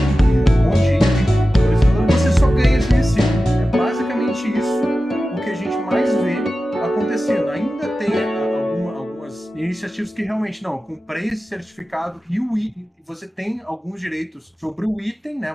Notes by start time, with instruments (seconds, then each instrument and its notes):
Already playing: picked electric bass C#2, nylon-string guitar A3 C#4 F#4 C#5
0.08 closed hi-hat
0.18 picked electric bass B1, nylon-string guitar F#4, clean electric guitar F#4 A4, kick, closed hi-hat
0.46 picked electric bass A1, nylon-string guitar E4, kick, closed hi-hat
0.72 picked electric bass F#1, clean electric guitar C#4 E4, nylon-string guitar C#5, closed hi-hat
1.00 picked electric bass B1, nylon-string guitar E4, snare, closed hi-hat
1.14 nylon-string guitar F#4, closed hi-hat
1.27 picked electric bass G#1, clean electric guitar D4 F#4, nylon-string guitar E4, closed hi-hat
1.54 picked electric bass A1, nylon-string guitar A3 C#5, clean electric guitar F#4 A4, kick, closed hi-hat
1.82 nylon-string guitar F#4, kick, closed hi-hat
1.98 clean electric guitar D4 F#4
2.08 picked electric bass E2, nylon-string guitar C#5, snare, closed hi-hat
2.25 closed hi-hat
2.37 picked electric bass C#2, nylon-string guitar F#4, clean electric guitar F#4 A4, kick, closed hi-hat
2.64 nylon-string guitar E4, kick, closed hi-hat
2.80 snare
2.91 picked electric bass A1, clean electric guitar C#4 E4, nylon-string guitar C#5, kick, closed hi-hat
3.18 picked electric bass A1, nylon-string guitar F#4, snare, closed hi-hat
3.45 picked electric bass A#1, clean electric guitar D4 F#4, nylon-string guitar E4, closed hi-hat
3.73 nylon-string guitar B3 C#5, clean electric guitar F#4 A4
3.99 nylon-string guitar A4
4.17 clean electric guitar D4 F#4
4.28 nylon-string guitar C#5
4.55 clean electric guitar F#4 A4, nylon-string guitar A4
4.83 nylon-string guitar D4
5.10 clean electric guitar C#4 E4, nylon-string guitar C#5
5.37 nylon-string guitar A4
5.65 nylon-string guitar D4, clean electric guitar D4 F#4
5.91 nylon-string guitar B3 C#5, clean electric guitar F#4 A4
6.19 nylon-string guitar A4
6.34 clean electric guitar D4 F#4
6.46 nylon-string guitar C#5
6.72 clean electric guitar F#4 A4, nylon-string guitar A4
7.00 nylon-string guitar D4
7.28 clean electric guitar G#4 B4, nylon-string guitar C#5
7.56 nylon-string guitar A4
7.82 nylon-string guitar D4, clean electric guitar G#4 B4
8.07 nylon-string guitar A3 E4, clean electric guitar A4
8.14 nylon-string guitar F#4 C#5